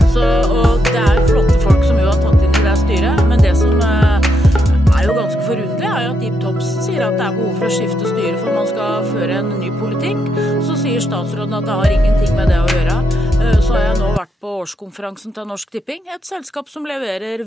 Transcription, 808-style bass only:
0.01 E1
0.64 D#1
1.07 E1
1.28 E1
1.49 E1
1.70 C#2
2.33 C#2
3.18 C#2
3.39 C#2
3.71 D#2
3.87 C#2
4.02 C#2
4.45 C#2
4.66 C#2
4.87 C#2
11.84 E1
12.26 B2
12.37 E1
12.47 E1
13.32 E1
13.53 E1

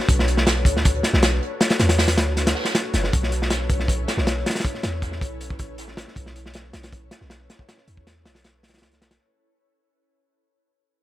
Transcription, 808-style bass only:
0.09 B1
0.65 D2
1.14 B1
1.80 E2
2.18 D2
2.94 F#1
3.13 B1
3.70 B1
4.17 B1
4.84 E2
5.21 B1
5.60 A1
6.16 B1
6.74 B1
7.21 B1
7.88 E2
8.26 B1
8.83 C#2
9.02 B1

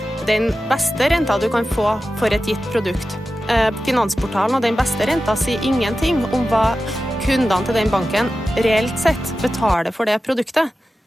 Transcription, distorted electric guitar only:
0.02 E3 C4 E4 A4
0.49 E3 C4 E4 A4
0.95 E3 C4 E4 A4
1.25 E3 C4 E4 A4
1.41 muted distorted electric guitar stroke
1.57 muted distorted electric guitar stroke
1.71 E3 C4 E4 A4
2.17 G3 A3 D4 A4
2.48 G3 A3 D4 A4
2.95 G3 A3 D4 A4
3.42 G3 A3 D4 A4
3.72 G3 A3 D4 A4
3.87 muted distorted electric guitar stroke
4.03 muted distorted electric guitar stroke
4.19 G3 A3 D4 A4
4.64 G3 A3 D4 A4
4.79 G2 D3 G3 B3 D4 G4
5.10 G2 D3 G3 B3 D4 G4
5.39 G2 D3 G3 B3 D4 G4
5.70 G2 D3 G3 B3 D4 G4
6.00 G2 D3 G3 B3 D4 G4
6.31 G2 D3 G3 B3 D4 G4
6.61 G2 D3 G3 B3 D4 G4
6.92 F2 C3 F3 A3 C4 F4
7.22 F2 C3 F3 A3 C4 F4
7.53 F2 C3 F3 A3 C4 F4
7.84 F2 C3 F3 A3 C4 F4
8.16 F2 C3 F3 A3 C4 F4
8.45 F2 C3 F3 A3 C4 F4
8.77 F2 C3 F3 A3 C4 F4
9.07 F2 C3 F3 A3 C4 F4
9.38 F2 C3 F3 A3 C4 F4
9.68 C3 E3 G3 C4 E4

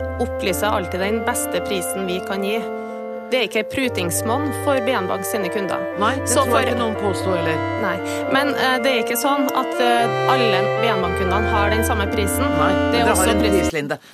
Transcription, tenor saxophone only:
Already playing: C4
0.48 D4
0.76 C4
1.03 A#3
1.29 D4
1.56 C4
2.08 A3
3.83 G4
5.41 E4
5.93 D4
6.18 E4
6.44 G4
6.69 F#4
6.95 E4
7.98 D4
8.25 C4
8.49 A#3
9.22 D4
9.48 E4
9.74 F4
9.99 G4
10.77 A4
11.02 G4
11.28 F4
11.54 E4
12.04 D4
13.11 D#4

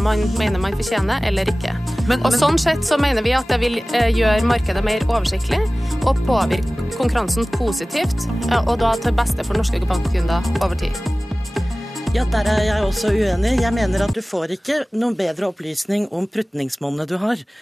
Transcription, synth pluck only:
0.11 F4
0.22 A#3
0.36 A#3
0.47 F3
0.73 G#4
0.87 A#4
0.98 D#4
1.48 F3
1.62 A#3
1.87 D#4
1.98 A#3
2.12 F4
2.24 A#3
2.38 A#3
2.49 F3
2.74 G#4
2.88 A#4
2.99 D#4
3.50 F3
3.64 A#3
3.89 D#4
4.00 A#3
4.14 F4
4.25 A#3
4.39 A#3
4.51 F3
4.76 G#4
4.90 A#4
5.01 D#4
5.51 F3
5.65 A#3
5.91 D#4
6.02 A#3
6.16 F4
6.27 A#3
6.41 A#3
6.53 F3
6.78 G#4
6.91 A#4
7.03 D#4
7.28 F3
7.53 F4
7.67 C#4
7.92 C#4
8.04 A#3
8.18 F4
8.29 A#3
8.43 A#3
8.54 F3
8.79 G#4
8.93 A#4
9.04 D#4
9.55 F3
9.69 A#3
9.94 D#4
10.05 A#3
10.19 F4
10.30 A#3
10.44 A#3
10.56 F3
10.81 G#4
10.95 A#4
11.06 D#4
11.56 F3
11.70 A#3
11.95 D#4
12.07 A#3
12.21 F4
12.32 A#3
12.46 A#3
12.57 F3
12.82 G#4
12.96 A#4
13.08 D#4
13.58 F3
13.72 A#3
13.97 D#4
14.09 A#3

